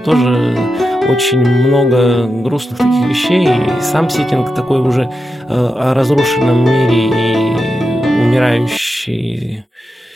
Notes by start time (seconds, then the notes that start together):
Already playing: F#3 A3
0.11 D2 B3
0.34 D4
0.56 F#3 E4
0.77 G2 F#4
1.01 G4
1.45 G2 G4
1.92 B3
2.14 G2
2.80 G2 B3
3.02 D4
3.24 E4
3.46 F#4
3.50 D2 D3 F#3 D4
3.68 F4
3.96 D4
4.14 D2 F#4
4.85 D2
5.53 D2
6.00 D4
6.18 A4
6.22 D2
6.41 E4
6.66 F#3 A4
6.88 D2 E4
7.12 A4
7.34 E4
7.55 D2 A4
7.81 E4
8.03 F#3 D4
8.24 D2
8.71 A3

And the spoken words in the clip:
тоже очень много грустных таких вещей, и сам сеттинг такой уже э, о разрушенном мире и умирающей